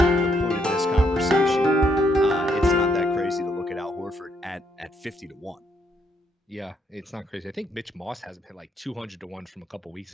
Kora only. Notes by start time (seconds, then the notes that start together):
Already playing: F4 G4 C5 D5
0.00 F3
0.18 F5
0.33 C5
0.50 F5
0.65 C4
0.98 C5
1.16 F3
1.31 G4
1.49 C5
1.64 D#3
1.82 D5
1.97 G4
2.15 G4
2.30 F4
2.48 C5
2.63 F3 F4
2.71 F5